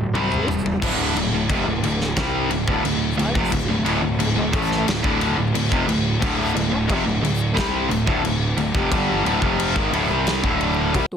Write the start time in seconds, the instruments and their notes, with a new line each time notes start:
Already playing: distorted electric guitar D2 A2
0.14 picked electric bass C2, distorted electric guitar C3 G3 C4, mid tom
0.32 floor tom
0.47 picked electric bass E1, distorted electric guitar C3 G3, floor tom
0.66 floor tom
0.82 picked electric bass D1, distorted electric guitar D2 A2 D3, kick, crash
1.15 picked electric bass D1, distorted electric guitar D2 A2, crash
1.31 picked electric bass D1, distorted electric guitar D2 A2
1.49 picked electric bass F1, distorted electric guitar F2 C3, kick, crash
1.65 picked electric bass D1, distorted electric guitar D2 A2
1.83 picked electric bass D1, distorted electric guitar D2 A2, crash
2.01 snare
2.16 picked electric bass C2, distorted electric guitar C3 G3 C4, kick, snare, crash
2.50 picked electric bass D1, distorted electric guitar D2 A2, crash
2.67 picked electric bass D1, distorted electric guitar D2 A2, kick
2.84 picked electric bass D1, distorted electric guitar D2 A2, crash
3.17 picked electric bass D1, distorted electric guitar D2 A2, crash
3.34 picked electric bass F1, distorted electric guitar F2 C3, kick
3.51 picked electric bass D1, distorted electric guitar D2 A2, kick, crash
3.68 picked electric bass D1, distorted electric guitar D2 A2
3.85 picked electric bass D1, distorted electric guitar D2 A2, crash
4.02 picked electric bass D1, distorted electric guitar D2 A2
4.19 picked electric bass D1, distorted electric guitar D2 A2, crash
4.36 picked electric bass D1, distorted electric guitar D2 A2
4.53 picked electric bass A1, distorted electric guitar A2 E3 A3, kick, crash
4.72 snare
4.86 picked electric bass D1, distorted electric guitar D2 A2, snare, crash
5.03 picked electric bass D1, distorted electric guitar D2 A2 D3, kick
5.21 crash
5.36 picked electric bass D1, distorted electric guitar D2 A2
5.53 picked electric bass D1, distorted electric guitar D2 A2, crash
5.69 picked electric bass F1, distorted electric guitar F2 C3, kick
5.87 picked electric bass D1, distorted electric guitar D2 A2, crash
6.20 picked electric bass D1, distorted electric guitar D2 A2 D3, kick, crash
6.54 picked electric bass D1, distorted electric guitar D2 A2, crash
6.70 picked electric bass D1, distorted electric guitar D2 A2
6.87 picked electric bass F1, distorted electric guitar F2 C3, kick, crash
7.04 picked electric bass D1, distorted electric guitar D2 A2
7.21 picked electric bass D1, distorted electric guitar D2 A2, crash
7.55 picked electric bass C2, distorted electric guitar C3 G3 C4, kick, crash
7.59 snare
7.90 picked electric bass D1, distorted electric guitar D2 A2, crash
8.07 picked electric bass D1, distorted electric guitar D2 A2, kick
8.23 picked electric bass D1, distorted electric guitar D2 A2, crash
8.57 picked electric bass D1, distorted electric guitar D2 A2, crash
8.75 picked electric bass F1, distorted electric guitar F2 C3, kick
8.91 picked electric bass G1, distorted electric guitar G2 D3 G3, kick, crash
9.24 picked electric bass D1, distorted electric guitar D2 A2, crash
9.42 picked electric bass F1, distorted electric guitar F2 C3 F3, kick
9.60 crash
9.76 picked electric bass G#1, distorted electric guitar G#2 D#3, kick
9.92 picked electric bass D1, distorted electric guitar D2 A2, crash
10.08 picked electric bass C2, distorted electric guitar C3 G3 C4
10.27 snare, crash
10.43 picked electric bass D1, distorted electric guitar D2 A2 D3, kick
10.61 crash
10.93 picked electric bass C2, distorted electric guitar C3 G3, kick, crash